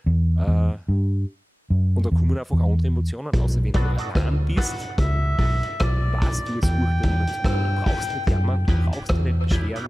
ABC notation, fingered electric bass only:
X:1
M:4/4
L:1/16
Q:"Swing 16ths" 1/4=73
K:Bm
V:1 name="Fingered electric bass" clef=bass
E,,2 E,, z G,,2 z2 F,,2 E,, z E,,3 z | B,,,2 B,,, z D,,2 z2 C,,2 B,,, z B,,,3 z | E,,2 E,, z G,,2 z2 F,,2 E,, z E,,3 z |]